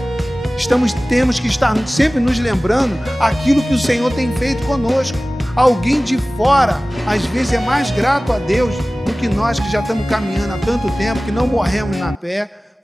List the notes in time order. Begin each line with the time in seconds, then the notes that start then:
Already playing: B1 B2 F#3 B3 D#4 A#4
0.18 F#1 F#3, kick, closed hi-hat
0.44 F#1 B3 B4, kick, closed hi-hat
0.64 A#4
0.70 D#2 D#4 G#4, snare, closed hi-hat
0.96 A#1 B3, kick, closed hi-hat
1.23 B1 B2, kick, closed hi-hat
1.49 B3, kick, closed hi-hat
1.61 B1
1.75 F#3, snare, closed hi-hat
2.01 B1 B3, kick, closed hi-hat
2.28 F#1 F#3, kick, closed hi-hat
2.53 A#1 B3, kick, closed hi-hat
2.79 B1 D#4, snare, closed hi-hat
3.05 D#2 B3 C#5, closed hi-hat
3.31 D#2 D#3 D#5, kick, closed hi-hat
3.57 A#3, closed hi-hat
3.70 D#2
3.84 F#3 D#5, snare, closed hi-hat
4.09 D#2 G#3 A#4, closed hi-hat
4.23 A#3
4.36 A#1 F#3, kick, closed hi-hat
4.62 A#1 A#3, kick, closed hi-hat
4.87 F#2 D#4, snare, closed hi-hat
5.14 G#1 A#3, kick, closed hi-hat
5.40 A#1 A#2, kick, closed hi-hat
5.66 A#3, closed hi-hat
5.79 A#1
5.92 F3, snare, closed hi-hat
6.18 A#1 A#3, kick, closed hi-hat
6.44 F2 F3, kick, closed hi-hat
6.70 G#1 A#3, kick, closed hi-hat
6.96 A#1 D4, snare
7.10 snare
7.22 D2 A#3, snare
7.36 snare
7.49 B1 B2 D#3 F#3 B3 F#4 B4 F#5, kick, crash
7.74 F#3 B3 F#4 B4, closed hi-hat
7.85 B1 D#5
8.01 F#3 B3 D#4 F#4 B4, snare, closed hi-hat
8.27 B1 F#3 B3 F#4 B4, kick, closed hi-hat
8.54 F#1 B2 D#3 F#3 B3 D#4 F#4 B4, kick, closed hi-hat
8.79 F#1 F#3 B3 F#4 B4, kick, closed hi-hat
9.05 D#2 F#3 B3 F#4 B4, snare, closed hi-hat
9.31 C#2 C#3 C#4 F4 C#5, kick, closed hi-hat
9.58 C#2 C#3 G#3 C#4 F4 C#5 G#5, kick, closed hi-hat
9.83 C#4 F4 C#5, closed hi-hat
9.94 C#2 F5
10.09 G#3 C#4 F4 C#5, snare, closed hi-hat
10.36 C#2 C#4 F4 C#5, kick, closed hi-hat
10.62 G#1 C#3 G#3 C#4 F4 C#5 G#5, kick, closed hi-hat
10.88 A#1 C#4 F4 C#5, kick, snare, closed hi-hat
11.13 C#2 G#3 C#4 F4 C#5, snare, closed hi-hat
11.39 D#2 C#4 F4 C#5, kick, closed hi-hat
11.66 C#2 C#3 A#3 C#4 F#4 G#4, kick, closed hi-hat
11.91 C#4 F#4 G#4, closed hi-hat
12.05 C#2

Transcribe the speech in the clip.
Estamos, temos que estar sempre nos lembrando aquilo que o Senhor tem feito conosco. Alguém de fora, às vezes, é mais grato a Deus do que nós que já estamos caminhando há tanto tempo, que não morremos na pé,